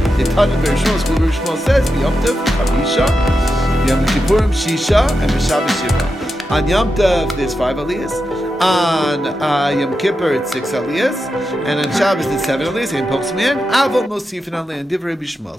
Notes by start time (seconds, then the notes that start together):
Already playing: G3 D4 E4 B4 E5
0.05 E1 B4, kick
0.25 closed hi-hat
0.66 E1 B3 G4 E5, open hi-hat
0.86 B3 G4 E5, finger snap, snare, clap
1.06 closed hi-hat
1.17 kick
1.46 closed hi-hat
1.66 E1, kick
1.87 closed hi-hat
2.27 B3 G4 E5, open hi-hat
2.47 E1, snare, clap
2.67 closed hi-hat
2.98 E1
3.07 kick, closed hi-hat
3.18 E1
3.27 E1 F#5, kick
3.48 closed hi-hat
3.88 E1 B3 G4 E5, open hi-hat
4.08 finger snap, snare, clap
4.28 closed hi-hat
4.39 kick
4.68 closed hi-hat
4.89 E1, kick
5.09 closed hi-hat
5.29 snare
5.49 B3 G4 E5, open hi-hat
5.69 snare, clap
5.89 E1 B3 G4 E5, closed hi-hat
6.00 finger snap, closed hi-hat
6.29 closed hi-hat
6.40 finger snap
6.50 G3 E4 G4 B4, impact
6.70 F#4
6.77 B5
7.10 G4
7.19 F#5
7.30 finger snap
7.41 F#4
8.11 B4
8.31 A4
8.62 finger snap
8.71 B4
9.02 A4
9.72 C4 B4 C5
9.92 A4
10.32 B4
10.52 finger snap
10.63 A4 D5
11.33 B4
11.53 A4
11.84 finger snap
11.93 G4
12.24 G4
12.44 finger snap
12.94 D4 G4 B4
13.14 F#4
13.27 A5
13.54 G4
13.74 finger snap
13.85 F#4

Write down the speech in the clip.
The Tanad Rabbi Shmuel, school of Rabbi Shmuel says B'Yom Tov Chamisha. B'Yom Kippurim Shisha and B'Shabbos Shiva. On Yom Tov there's five aliyahs. On uh, Yom Kippur it's six aliyahs. And on Shabbos it's seven aliyahs. In Poksimian, Avol Mosifin Aliyah, Div Rabbi Shmuel.